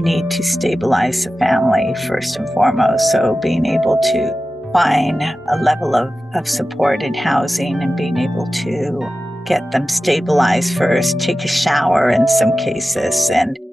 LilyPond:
\new Staff \with { instrumentName = "Harp" } { \time 6/8 \key f \major \tempo 4. = 45 << { <c'' d''>4. e''4 d''8 | e''4 e''4. f''8 | g''4. a''4 g''8 | a''4 bes''8 g''4. |
d''4. e''4 d''8 | } \\ { <f, f g' a'>8 c'8 <g' a'>8 <g' a'>8 c8 <g' a'>8 | d,8 c'8 <f' a'>8 <f' a'>8 a,8 <f' a'>8 | bes,8 c'8 <d' a'>8 <d' a'>8 f8 <d' a'>8 | bes,8 bes8 <f' g'>8 <f' g'>8 f8 <f' g'>8 |
c8 bes8 <e' a'>8 <e' a'>8 g8 <e' a'>8 | } >> }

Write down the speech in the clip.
need to stabilize the family first and foremost. So being able to find a level of, of support in housing and being able to get them stabilized first, take a shower in some cases, and